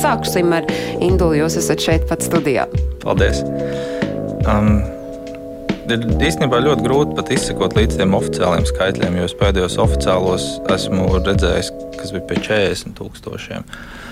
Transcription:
0.00 0.48 D#2 medium
0.00 1.03 D#4 medium
0.00 1.04 A#4 medium
0.00 1.06 C#5 medium
0.00 1.08 F5 medium
0.00 1.09 G5 medium
0.11 shaker medium
0.26 0.64 A#4 medium
0.26 closed hi-hat medium
0.26 shaker soft
0.53 shaker soft
0.67 1.07 A#1 medium
0.67 0.91 B4 medium
0.67 finger snap loud
0.67 snare loud
0.67 shaker medium
0.95 1.09 A#4 medium
0.95 shaker medium
1.03 3.10 F#4 medium
1.09 1.88 D#2 loud
1.09 3.14 G#4 medium
1.09 1.48 G#4 medium
1.09 kick loud
1.09 closed hi-hat medium
1.09 shaker soft
1.16 3.17 B4 medium
1.51 1.90 G#4 medium
1.51 shaker medium
1.79 shaker soft
1.92 3.15 B4 medium
1.92 kick medium
1.92 closed hi-hat medium
1.92 shaker soft
2.19 2.34 B1 loud
2.36 finger snap medium
2.36 snare loud
2.36 shaker medium
2.62 shaker soft
2.75 kick medium
2.75 closed hi-hat medium
2.75 shaker soft
3.01 3.17 G#1 medium
3.01 shaker soft
3.12 6.02 C#4 medium
3.12 6.04 G#4 medium
3.18 3.81 C#2 medium
3.18 6.05 B4 medium
3.18 6.07 D#5 medium
3.18 kick loud
3.18 shaker medium
3.25 6.09 E5 medium
3.45 shaker medium
3.59 4.01 B4 medium
3.59 closed hi-hat soft
3.59 shaker soft
3.86 shaker soft
4.01 4.40 G#1 loud
4.01 4.25 C#5 medium
4.01 finger snap loud
4.01 snare loud
4.01 shaker medium
4.28 4.43 B4 medium
4.28 shaker soft
4.41 6.47 C#5 medium
4.41 kick medium
4.41 closed hi-hat medium
4.41 shaker soft
4.68 kick medium
4.84 shaker medium
5.13 shaker medium
5.27 closed hi-hat medium
5.27 shaker soft
5.69 finger snap medium
5.69 snare loud
5.69 shaker medium
5.95 shaker soft
6.03 7.69 D#4 medium
6.03 7.71 A#4 medium
6.09 6.33 D#2 loud
6.09 7.73 C#5 medium
6.09 kick loud
6.09 closed hi-hat medium
6.09 shaker soft
6.13 7.74 F5 medium
6.13 7.76 G5 medium
6.34 shaker soft
6.51 7.15 D#2 loud
6.51 shaker medium
6.78 shaker medium
6.93 7.35 A#4 medium
6.93 closed hi-hat soft
6.93 shaker soft
7.20 shaker soft
7.34 7.73 A#1 medium
7.34 7.61 B4 medium
7.34 finger snap loud
7.34 snare loud
7.34 shaker medium
7.62 7.75 A#4 medium
7.62 shaker soft
7.71 9.78 F#4 medium
7.76 8.55 D#2 loud
7.76 8.14 G#4 medium
7.76 9.80 G#4 medium
7.76 kick medium
7.76 closed hi-hat medium
7.76 shaker soft
7.84 9.83 B4 medium
8.01 shaker soft
8.18 8.56 G#4 medium
8.18 shaker medium
8.46 shaker soft
8.59 9.81 B4 medium
8.59 kick medium
8.59 closed hi-hat medium
8.59 shaker soft
8.85 9.00 B1 loud
9.02 finger snap medium
9.02 snare loud
9.02 shaker medium
9.28 shaker soft
9.42 kick medium
9.42 closed hi-hat medium
9.42 shaker soft
9.68 9.83 G#1 medium
9.68 shaker soft
9.78 12.62 C#4 medium
9.78 12.62 G#4 medium
9.84 10.48 C#2 medium
9.84 12.62 B4 medium
9.84 12.62 D#5 medium
9.84 kick loud
9.84 shaker medium
9.91 12.62 E5 medium
10.12 shaker soft
10.26 10.69 B4 medium
10.26 closed hi-hat soft
10.26 tambourine soft
10.26 shaker soft
10.53 shaker soft
10.68 11.07 G#1 medium
10.68 10.92 C#5 medium
10.68 finger snap medium
10.68 snare loud
10.68 shaker medium
10.95 11.11 B4 medium
10.95 shaker soft
11.08 kick medium
11.08 closed hi-hat medium
11.08 tambourine medium
11.08 shaker soft
11.12 12.62 C#5 medium
11.35 kick medium
11.51 shaker medium
11.79 shaker medium
11.92 closed hi-hat medium
11.92 tambourine soft
11.92 shaker soft
12.36 finger snap medium
12.36 snare loud
12.36 shaker soft

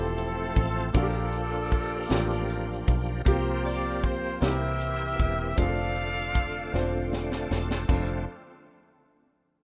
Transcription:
0.00 0.52 E1 medium
0.00 0.67 F3 medium
0.00 0.90 F3 medium
0.00 0.94 A3 medium
0.00 0.90 C4 medium
0.00 0.91 C4 medium
0.00 0.96 C4 medium
0.00 0.91 E4 medium
0.00 0.96 E4 medium
0.00 0.96 F4 medium
0.00 0.68 G4 medium
0.00 0.90 A4 medium
0.00 0.95 A4 medium
0.00 0.96 A4 medium
0.18 closed hi-hat soft
0.56 0.92 A1 medium
0.56 kick medium
0.56 closed hi-hat medium
0.93 2.06 A#1 medium
0.93 2.06 A#2 medium
0.93 3.22 F3 medium
0.93 1.82 A#3 medium
0.93 3.22 A#3 medium
0.93 3.22 D4 medium
0.93 1.82 D4 medium
0.93 2.85 D4 medium
0.93 1.83 F4 medium
0.93 2.84 F4 medium
0.93 1.02 F#4 medium
0.93 3.22 G4 medium
0.93 2.84 A4 medium
0.93 kick medium
0.93 closed hi-hat medium
1.03 1.86 G4 medium
1.32 closed hi-hat soft
1.72 kick medium
1.72 closed hi-hat medium
2.09 2.84 A1 medium
2.09 2.97 A#3 medium
2.09 2.98 D4 medium
2.09 2.98 F4 medium
2.09 2.99 G4 medium
2.09 snare medium
2.09 closed hi-hat medium
2.50 closed hi-hat soft
2.88 3.23 B1 medium
2.88 kick medium
2.88 closed hi-hat medium
3.25 4.38 C2 medium
3.25 4.38 C3 medium
3.25 4.41 F3 medium
3.25 4.40 A#3 medium
3.25 4.13 A#3 medium
3.25 4.40 C4 medium
3.25 4.14 C4 medium
3.25 4.14 F4 medium
3.25 4.39 G4 medium
3.25 4.15 G4 medium
3.25 kick medium
3.25 closed hi-hat medium
3.64 4.01 D5 medium
3.64 closed hi-hat soft
4.04 4.42 C5 medium
4.04 kick medium
4.04 closed hi-hat medium
4.41 5.15 C2 medium
4.41 5.54 C3 medium
4.41 4.48 D#3 soft
4.41 5.29 A#3 medium
4.41 5.57 A#3 soft
4.41 5.56 C4 medium
4.41 5.29 C4 medium
4.41 4.49 D#4 soft
4.41 5.57 G4 medium
4.41 5.30 G4 medium
4.41 5.55 G4 medium
4.41 5.54 A#4 medium
4.41 5.58 E5 medium
4.41 snare medium
4.41 closed hi-hat medium
4.47 5.60 E3 medium
4.47 5.33 E4 medium
4.81 closed hi-hat soft
5.19 5.55 E1 medium
5.19 kick medium
5.19 closed hi-hat medium
5.56 6.70 F1 medium
5.56 7.85 D3 medium
5.56 5.64 G#3 soft
5.56 6.45 C4 medium
5.56 7.85 C4 soft
5.56 6.45 D4 medium
5.56 7.85 F4 medium
5.56 6.46 F4 medium
5.56 5.65 G#4 medium
5.56 7.12 F5 loud
5.56 kick medium
5.56 closed hi-hat medium
5.61 7.88 A3 soft
5.61 7.10 A4 medium
5.61 7.09 D5 medium
5.66 6.50 A4 medium
5.96 closed hi-hat soft
6.35 kick medium
6.35 closed hi-hat medium
6.72 7.47 E1 medium
6.72 7.60 C4 medium
6.72 7.61 D4 medium
6.72 7.62 F4 medium
6.72 7.62 C5 medium
6.72 snare soft
7.13 7.48 D5 medium
7.13 snare medium
7.32 snare medium
7.51 7.86 E1 medium
7.51 7.87 A5 medium
7.51 snare medium
7.71 snare medium
7.88 8.25 F1 medium
7.88 8.25 F2 medium
7.88 8.25 D3 medium
7.88 8.25 A3 medium
7.88 8.25 C4 medium
7.88 8.25 D4 medium
7.88 8.25 F4 medium
7.88 8.25 A4 medium
7.88 kick medium
7.88 crash medium

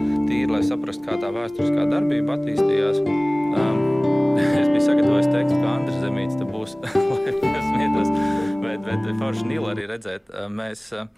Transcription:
0.00 0.60 D2 medium
0.00 1.10 F4 soft
0.00 2.57 A4 medium
0.61 muted steel-string acoustic guitar stroke medium
1.11 3.05 F4 soft
1.59 3.55 D3 medium
2.58 3.06 G4 medium
2.58 muted steel-string acoustic guitar stroke medium
3.06 3.55 F4 medium
3.06 3.50 A4 soft
3.56 4.53 C3 medium
3.56 7.39 E3 soft
3.56 7.45 G3 soft
3.56 4.52 C4 soft
3.56 4.03 E4 medium
4.04 5.50 D4 medium
4.53 5.01 C4 medium
4.53 muted steel-string acoustic guitar stroke medium
5.02 6.47 C3 medium
5.02 6.47 C4 medium
5.51 6.95 E4 medium
6.49 muted steel-string acoustic guitar stroke medium
6.95 7.42 G4 loud
7.43 8.41 D2 medium
7.43 9.35 A4 loud
7.94 9.81 G3 medium
8.41 muted steel-string acoustic guitar stroke medium
8.90 9.81 A2 medium
9.37 9.81 F4 soft

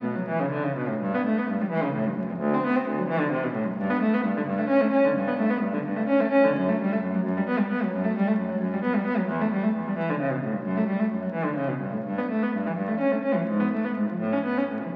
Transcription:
0.04 0.15 B2 medium
0.15 0.28 F#3 medium
0.28 0.40 E3 medium
0.40 0.52 C#3 medium
0.51 0.63 D3 medium
0.64 0.76 C#3 medium
0.77 0.88 B2 medium
0.88 1.00 A2 medium
1.01 1.13 G2 medium
1.15 1.26 B3 medium
1.26 1.37 A3 medium
1.38 1.49 B3 medium
1.50 1.60 G2 medium
1.61 1.72 G3 medium
1.71 1.82 E3 medium
1.83 1.94 C#3 medium
1.94 2.05 A2 medium
2.06 2.17 G2 medium
2.17 2.28 F#2 medium
2.30 2.41 E2 medium
2.39 2.51 D2 medium
2.54 2.64 C4 medium
2.65 2.76 B3 medium
2.76 2.87 C4 medium
2.88 2.98 D2 medium
2.98 3.09 F#3 medium
3.08 3.20 E3 medium
3.20 3.32 D3 medium
3.31 3.43 C3 medium
3.43 3.55 B2 medium
3.53 3.65 A2 medium
3.64 3.77 F#2 medium
3.78 3.89 G2 medium
3.90 4.01 B3 medium
4.02 4.12 A3 medium
4.14 4.24 B3 medium
4.25 4.35 G2 medium
4.37 4.47 D3 medium
4.47 4.58 G2 medium
4.58 4.69 A3 medium
4.69 4.80 C#4 medium
4.80 4.92 A3 medium
4.91 5.03 C#4 medium
5.04 5.15 D3 medium
5.16 5.26 G2 medium
5.27 5.38 B3 medium
5.38 5.49 A3 medium
5.50 5.61 B3 medium
5.61 5.72 G2 medium
5.73 5.84 D3 medium
5.85 5.96 G2 medium
5.96 6.08 A3 medium
6.09 6.20 C#4 medium
6.20 6.32 A3 medium
6.31 6.43 C#4 medium
6.44 6.55 D3 medium
6.56 6.67 F#2 medium
6.69 6.79 A3 medium
6.82 6.91 G3 medium
6.92 7.02 A3 medium
7.03 7.13 F#2 medium
7.15 7.25 F#3 medium
7.25 7.35 F#2 medium
7.37 7.47 G3 medium
7.48 7.58 B3 medium
7.59 7.70 G3 medium
7.71 7.82 B3 medium
7.82 7.93 F#3 medium
7.93 8.04 F#2 medium
8.04 8.15 A3 medium
8.17 8.27 G3 medium
8.27 8.38 A3 medium
8.38 8.49 F#2 medium
8.49 8.60 F#3 medium
8.61 8.72 F#2 medium
8.73 8.84 G3 medium
8.83 8.94 B3 medium
8.95 9.06 G3 medium
9.06 9.17 B3 medium
9.17 9.28 F#3 medium
9.28 9.39 E2 medium
9.41 9.51 A3 medium
9.52 9.63 G3 medium
9.63 9.74 A3 medium
9.76 9.86 E2 medium
9.88 9.98 G3 medium
9.98 10.08 E3 medium
10.10 10.20 D3 medium
10.20 10.31 C#3 medium
10.31 10.42 B2 medium
10.43 10.53 A2 medium
10.53 10.64 G2 medium
10.64 10.75 F#2 medium
10.77 10.88 A3 medium
10.88 10.99 G3 medium
10.99 11.10 A3 medium
11.11 11.22 F#2 medium
11.22 11.33 F#3 medium
11.33 11.45 E3 medium
11.44 11.56 D3 medium
11.55 11.68 C#3 medium
11.68 11.81 B2 medium
11.80 11.93 G2 medium
11.92 12.05 A2 medium
12.05 12.18 G2 medium
12.18 12.30 B3 medium
12.30 12.42 A3 medium
12.43 12.54 B3 medium
12.55 12.65 G2 medium
12.66 12.77 E3 medium
12.77 12.88 G2 medium
12.88 12.99 A3 medium
13.00 13.11 C#4 medium
13.12 13.23 A3 medium
13.24 13.35 C#4 medium
13.35 13.47 E3 medium
13.48 13.59 G#2 medium
13.60 13.71 B3 medium
13.73 13.83 A3 medium
13.84 13.95 B3 medium
13.97 14.07 G#2 soft
14.09 14.19 F3 soft
14.19 14.31 A2 medium
14.32 14.43 C#4 medium
14.45 14.56 B3 medium
14.57 14.69 C#4 medium
14.70 14.81 A2 soft
14.83 14.94 E3 soft

